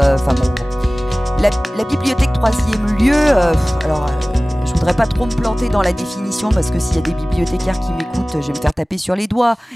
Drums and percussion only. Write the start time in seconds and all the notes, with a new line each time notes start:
0.02 kick, closed hi-hat, shaker
0.17 shaker
0.30 closed hi-hat, mid tom
0.37 closed hi-hat
0.43 kick, closed hi-hat, shaker
0.57 finger snap, closed hi-hat, shaker
0.71 shaker
0.84 kick, closed hi-hat
0.98 closed hi-hat
1.12 closed hi-hat, mid tom, shaker
1.26 shaker
1.38 kick, closed hi-hat
1.52 closed hi-hat, shaker
1.65 finger snap, closed hi-hat, shaker
1.79 shaker
1.92 closed hi-hat, mid tom
2.06 closed hi-hat, shaker
2.18 kick, closed hi-hat, shaker
2.46 closed hi-hat
2.53 closed hi-hat
2.59 finger snap, kick, closed hi-hat
2.73 finger snap, closed hi-hat, mid tom, shaker
2.88 shaker
3.00 kick, closed hi-hat
3.13 closed hi-hat, shaker
3.17 shaker
3.21 shaker
3.24 closed hi-hat, shaker
3.28 shaker
3.41 shaker
3.53 kick, closed hi-hat, mid tom
3.67 closed hi-hat, shaker
3.81 finger snap, closed hi-hat, shaker
3.94 kick, shaker
4.08 closed hi-hat
4.21 closed hi-hat, shaker
4.34 kick, shaker
4.49 shaker
4.75 kick, shaker
4.90 finger snap, mid tom, shaker
5.04 shaker
5.15 kick
5.30 shaker
5.44 shaker
5.58 shaker
5.70 kick, mid tom
5.84 finger snap, shaker
5.98 shaker
6.12 shaker
6.38 shaker
6.51 kick, mid tom, shaker
6.65 shaker
6.91 kick, shaker
7.05 finger snap, shaker
7.32 kick, mid tom
7.46 shaker
7.60 shaker
7.74 shaker
8.00 finger snap
8.13 mid tom, shaker
8.28 shaker
8.55 shaker
8.66 kick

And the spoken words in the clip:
Enfin bon, bon. La, la bibliothèque troisième lieu, euh, alors euh, je voudrais pas trop me planter dans la définition parce que s'il y a des bibliothécaires qui m'écoutent, je vais me faire taper sur les doigts.